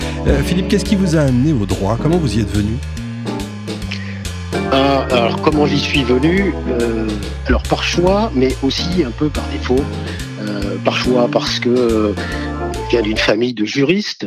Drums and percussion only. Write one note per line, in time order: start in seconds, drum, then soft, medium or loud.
0.00 kick soft
0.00 hi-hat pedal medium
0.00 ride medium
0.28 kick medium
0.28 crash medium
0.85 kick soft
0.85 hi-hat pedal medium
0.85 ride medium
1.13 ride soft
1.28 kick soft
1.28 ride medium
1.70 kick soft
1.70 hi-hat pedal medium
1.70 ride medium
2.12 kick soft
2.12 ride medium
2.54 kick soft
2.54 hi-hat pedal medium
2.54 ride medium
2.83 ride soft
2.97 kick soft
2.97 ride medium
3.25 snare soft
3.39 kick soft
3.39 hi-hat pedal medium
3.39 ride medium
3.67 snare medium
3.67 ride soft
3.82 kick soft
3.82 ride medium
4.25 kick soft
4.25 hi-hat pedal medium
4.25 ride medium
4.52 snare medium
4.52 ride medium
5.10 kick soft
5.10 hi-hat pedal soft
5.10 ride medium
5.37 ride soft
5.52 kick soft
5.52 ride medium
5.94 kick soft
5.94 hi-hat pedal soft
5.94 ride medium
6.23 ride soft
6.37 kick soft
6.37 ride medium
6.80 kick soft
6.80 hi-hat pedal medium
6.80 ride medium
7.07 snare medium
7.22 kick soft
7.22 snare soft
7.22 ride medium
7.50 kick medium
7.64 kick soft
7.64 hi-hat pedal medium
7.64 ride medium
7.93 ride soft
8.07 kick soft
8.07 ride medium
8.50 kick soft
8.50 hi-hat pedal medium
8.50 ride medium
8.77 ride soft
8.92 kick soft
8.92 ride medium
9.35 kick soft
9.35 hi-hat pedal medium
9.35 ride medium
9.77 kick soft
9.77 ride medium
9.91 snare soft
10.06 snare soft
10.19 kick soft
10.19 hi-hat pedal soft
10.19 ride medium
10.47 ride soft
10.62 kick soft
10.62 ride medium
11.04 kick soft
11.04 hi-hat pedal medium
11.04 ride medium
11.47 kick soft
11.47 ride soft
11.75 snare soft
11.89 kick soft
11.89 hi-hat pedal medium
11.89 ride medium
12.17 snare soft
12.17 ride soft
12.31 kick soft
12.31 ride medium
12.74 kick soft
12.74 hi-hat pedal medium
12.74 ride medium
13.16 kick soft
13.16 ride medium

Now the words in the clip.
Euh, Philippe, qu'est-ce qui vous a amené au droit? Comment vous y êtes venu? Ah, alors, comment j'y suis venu euh, Alors, par choix, mais aussi un peu par défaut. Euh, par choix parce que euh, je viens d'une famille de juristes.